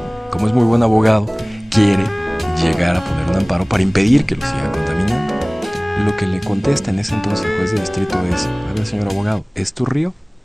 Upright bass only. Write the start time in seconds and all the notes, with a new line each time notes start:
0.05 A1
0.39 E2
0.72 E1
1.06 E2
1.39 A2
1.73 G#2
2.07 F#2
2.18 E2
2.28 C#2
2.40 E2
2.74 C#2
3.06 B1
3.40 C#2
3.74 G#1
4.07 A1
4.19 G#1
4.30 E1
4.40 B1
4.51 A1
4.63 G#1
4.74 C#2
5.07 D2
5.40 E2
5.75 F#2
6.08 G#2
6.41 A2
6.75 G2
6.86 F#2
6.97 D2
7.08 F#2
7.42 A2
7.75 E2
7.96 muted upright bass stroke
8.08 D2
8.42 B1
8.75 A1
9.09 G1
9.30 muted upright bass stroke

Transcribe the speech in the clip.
Como es muy buen abogado, quiere llegar a poner un amparo para impedir que lo sigan contaminando. Lo que le contesta en ese entonces el juez de distrito es, a ver señor abogado, ¿es tu río?